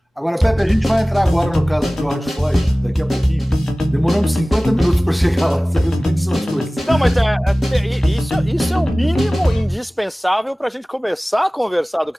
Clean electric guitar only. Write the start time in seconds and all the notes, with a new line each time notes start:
1.28 F3
1.42 D3
1.55 D#3
1.84 F3
1.98 D#3
2.11 D3
2.54 F3
3.52 D#3
3.68 D3
3.80 D#3
4.08 F3
4.24 D#3
4.36 D3
4.65 C3
4.79 F3
5.76 F3
5.92 D3
6.05 D#3
6.31 F3
6.48 D#3
6.60 D3
6.89 C3
7.04 F3
8.03 D#3
8.18 D3
8.31 D#3
8.60 F3
8.76 D#3
8.87 D3
9.15 C3
9.32 F3
9.45 F3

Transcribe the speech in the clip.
Agora, Pepe, a gente vai entrar agora no caso de George Floyd, daqui a pouquinho. Demoramos 50 minutos para chegar lá, saber como é que são as coisas. Não, mas é, é, isso, isso é o mínimo indispensável para a gente começar a conversar do que